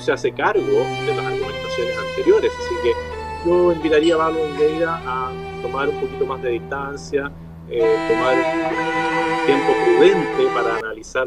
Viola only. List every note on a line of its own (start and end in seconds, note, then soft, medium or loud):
0.00 0.16 A4 medium
0.56 1.44 G4 medium
1.42 2.25 C5 medium
2.24 3.13 B4 medium
3.11 3.82 A4 medium
3.81 4.04 F#4 medium
4.04 5.01 F#4 medium
5.00 6.87 G4 soft
7.80 10.81 E3 medium